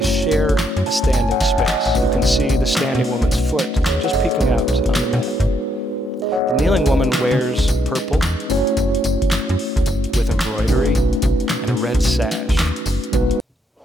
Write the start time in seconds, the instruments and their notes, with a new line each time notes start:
Already playing: tine electric piano A3 C#4 E4 F#4 C#5
0.04 fm bass F#1, kick, closed hi-hat, tambourine
0.22 closed hi-hat
0.31 fm bass F#1, closed hi-hat, tambourine
0.49 kick, closed hi-hat
0.58 fm bass F#2, snare, clap, closed hi-hat, tambourine
0.76 fm bass F#2, closed hi-hat
0.86 tine electric piano A5, open hi-hat
1.03 fm bass C#2, kick, closed hi-hat
1.13 fm bass F#1, tine electric piano G#5, closed hi-hat, tambourine
1.31 tine electric piano C#5 F#5, closed hi-hat
1.40 tine electric piano E5 A5, kick, snare, closed hi-hat, tambourine
1.58 fm bass F#1, tine electric piano D#5 F#5 G#5, kick, closed hi-hat
1.68 tine electric piano D#5, snare, clap, closed hi-hat, tambourine
1.85 fm bass A1, tine electric piano C#5 F#5, closed hi-hat
1.94 fm bass B1, tine electric piano A3 C#4 D#4 F#4 B4, kick, open hi-hat, tambourine
2.13 fm bass F#1, closed hi-hat
2.22 fm bass B1, kick, closed hi-hat, tambourine
2.40 closed hi-hat
2.49 fm bass B1, kick, closed hi-hat, tambourine
2.67 closed hi-hat
2.76 fm bass B2, snare, clap, closed hi-hat, tambourine
2.95 fm bass B2, closed hi-hat
3.04 open hi-hat
3.22 fm bass C#2, kick, closed hi-hat
3.31 fm bass B1, closed hi-hat, tambourine
3.49 closed hi-hat
3.59 snare, closed hi-hat, tambourine
3.76 fm bass C#2, kick, closed hi-hat
3.86 fm bass D#2, tine electric piano G#4 C#5, snare, clap, closed hi-hat, tambourine
4.03 tine electric piano C#5 F#5, closed hi-hat
4.13 fm bass F#1, tine electric piano A4 D#5, open hi-hat, tambourine
4.31 tine electric piano G#4 C#5, closed hi-hat
4.40 fm bass B1, tine electric piano G#3 B3 D#4 F#4 B4, kick, closed hi-hat, tambourine
4.58 closed hi-hat
4.68 fm bass B1, closed hi-hat, tambourine
4.86 kick, closed hi-hat
4.95 fm bass B2, snare, clap, closed hi-hat, tambourine
5.13 fm bass B2, closed hi-hat
5.23 open hi-hat
5.40 fm bass G#2, kick, closed hi-hat
6.22 tine electric piano G#4 D#5
6.32 tine electric piano C#5 F#5
6.50 tine electric piano G#4 D#5
6.58 fm bass C#2, tine electric piano G#3 C#4 D#4 E4 B4, kick, closed hi-hat, tambourine
6.76 closed hi-hat
6.86 fm bass C#2, kick, closed hi-hat, tambourine
7.04 closed hi-hat
7.13 fm bass C#3, snare, clap, closed hi-hat, tambourine
7.31 fm bass C#3, closed hi-hat
7.41 open hi-hat
7.58 fm bass C#2, kick, closed hi-hat
7.68 fm bass B1, closed hi-hat, tambourine
7.86 closed hi-hat
7.95 snare, closed hi-hat, tambourine
8.13 fm bass C#2, kick, closed hi-hat
8.22 fm bass E2, snare, clap, closed hi-hat, tambourine
8.40 closed hi-hat
8.49 fm bass F#1, tine electric piano A3 C#4 E4 F#4 C#5, open hi-hat, tambourine
8.67 closed hi-hat
8.77 fm bass F#1, kick, closed hi-hat, tambourine
8.95 closed hi-hat
9.04 fm bass F#1, closed hi-hat, tambourine
9.22 kick, closed hi-hat
9.31 fm bass F#2, snare, clap, closed hi-hat, tambourine
9.49 fm bass F#2, closed hi-hat
9.59 open hi-hat
9.76 fm bass C#2, kick, closed hi-hat
9.86 fm bass F#1, closed hi-hat, tambourine
10.04 closed hi-hat
10.13 kick, snare, closed hi-hat, tambourine
10.31 fm bass F#1, kick, closed hi-hat
10.41 snare, clap, closed hi-hat, tambourine
10.58 fm bass A1, closed hi-hat
10.67 fm bass B1, tine electric piano A3 C#4 D#4 F#4 A#4, kick, open hi-hat, tambourine
10.76 tine electric piano B4
10.85 fm bass F#1, closed hi-hat
10.95 fm bass B1, kick, closed hi-hat, tambourine
11.13 closed hi-hat
11.22 fm bass B1, kick, closed hi-hat, tambourine
11.40 closed hi-hat
11.49 fm bass B2, snare, clap, closed hi-hat, tambourine
11.67 fm bass B2, closed hi-hat
11.77 open hi-hat
11.94 fm bass C#2, kick, closed hi-hat
12.04 fm bass B1, closed hi-hat, tambourine
12.22 closed hi-hat
12.31 snare, closed hi-hat, tambourine
12.49 fm bass C#2, kick, closed hi-hat
12.59 fm bass D#2, snare, clap, closed hi-hat, tambourine
12.76 closed hi-hat
12.86 fm bass F#1, open hi-hat, tambourine
13.04 closed hi-hat
13.12 fm bass B1, tine electric piano G#3 B3 D#4 F#4 B4, kick, closed hi-hat, tambourine
13.31 closed hi-hat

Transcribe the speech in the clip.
share a standing space. You can see the standing woman's foot just peeking out on the mat. The kneeling woman wears purple with embroidery and a red sash.